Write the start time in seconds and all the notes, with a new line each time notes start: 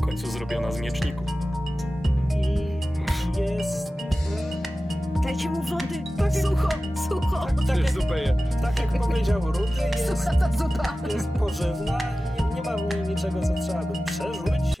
Already playing: A#3 C4
0.00 A#1
0.11 G3, claves
0.23 A#3, cabasa
0.27 cabasa
0.30 cabasa
0.32 cabasa
0.35 cabasa
0.38 cabasa
0.49 D3 D5, claves
0.62 F3
0.76 cabasa
0.88 G3, cabasa
1.01 F3, finger snap, kick, cabasa, claves
1.27 D3 A#5, cabasa, claves
1.40 F3, cabasa
1.53 A#5, cabasa
1.66 G3, claves
1.79 A#3, cabasa
2.04 C2 C3, kick, cabasa, claves
2.17 D#3
2.30 D#5, cabasa
2.43 G#3, cabasa, claves
2.56 D#2 D#3, cabasa
2.82 C3, cabasa, claves
2.95 D#3, cabasa
3.07 A#1 A#5, finger snap, kick, cabasa
3.20 F3, claves
3.34 C3 D5, kick, cabasa
3.47 cabasa
3.58 C3 D5, cabasa, claves
3.69 D3, cabasa
3.77 cabasa
3.85 C3, cabasa
3.98 A#3, cabasa, claves
4.11 D#2 D#3 F5, kick, crash, cabasa, claves
4.24 F3, cabasa
4.37 D#5, cabasa
4.50 G3, cabasa, claves
4.63 F3, finger snap, cabasa
4.77 cabasa
4.89 D#3, cabasa, claves
5.02 F3, cabasa
5.15 A#5, kick, cabasa
5.28 G3, cabasa, claves
5.41 A#3 A#5, cabasa
5.54 cabasa
5.66 D#3, cabasa, claves
5.80 F3, finger snap, cabasa
5.93 cabasa
6.05 G3, cabasa, claves
6.09 cabasa
6.12 cabasa
6.15 D#3 D#5, cabasa
6.19 C2, kick, cabasa
6.22 cabasa
6.25 cabasa
6.29 cabasa
6.33 cabasa
6.45 C3, cabasa, claves
6.57 D#3, cabasa
6.70 D#2, finger snap, cabasa
6.83 G3, cabasa, claves
6.96 C4 A#5, cabasa
7.09 cabasa
7.22 C3 A#5, kick, cabasa, claves
7.34 D#3, cabasa
7.48 C2, kick, cabasa
7.57 G3, cabasa, claves
7.61 cabasa
7.65 cabasa
7.74 D#3, cabasa
7.87 finger snap, cabasa
7.99 A#1 C3 D#5, cabasa, claves
8.08 D#3, claves
8.17 claves
8.25 A#1, kick, cabasa
8.38 G3, cabasa, claves
8.45 cabasa
8.51 A#3, cabasa
8.58 cabasa
8.64 cabasa
8.77 D3 A#5, finger snap, cabasa, claves
8.90 F3, cabasa
9.02 A#5, cabasa
9.15 G3, cabasa, claves
9.28 F3, kick, cabasa
9.42 cabasa
9.54 D3, cabasa, claves
9.59 claves
9.63 F3, claves
9.67 cabasa, claves
9.71 claves
9.76 D5, claves
9.80 cabasa
9.93 G3, finger snap, cabasa, claves
10.05 A#3, cabasa
10.10 cabasa
10.15 cabasa
10.19 cabasa
10.31 C2 C3, kick, cabasa, claves
10.44 D#3, cabasa
10.58 A#5, cabasa
10.70 G#3, cabasa, claves
10.82 D#2 D#3 A#5, finger snap, cabasa
10.97 cabasa
11.09 C3, cabasa, claves
11.21 D#3, cabasa
11.36 kick
11.47 G#3, cabasa, claves
11.60 D#3 D#5, kick, cabasa
11.75 cabasa
11.77 cabasa
11.80 cabasa
11.82 cabasa
11.84 A#1 C3, cabasa, claves
11.87 G5, cabasa
11.99 C3, finger snap, cabasa
12.12 G#4
12.25 D#3, cabasa
12.37 D#2 D#3 A#5, kick, cabasa, claves
12.51 F3, cabasa
12.64 D#5, cabasa
12.77 G3, cabasa, claves
12.90 F3, finger snap, cabasa
13.05 cabasa
13.15 D#3, cabasa, claves
13.29 F3, cabasa
13.42 D#5, kick, cabasa
13.54 G3, cabasa, claves
13.67 A#3, cabasa
13.82 cabasa
13.93 D#3, cabasa, claves
14.06 F3, finger snap, cabasa
14.20 A#5, cabasa
14.32 G3, cabasa, claves
14.44 C2 D#3 D#5, kick, cabasa
14.59 cabasa
14.71 C3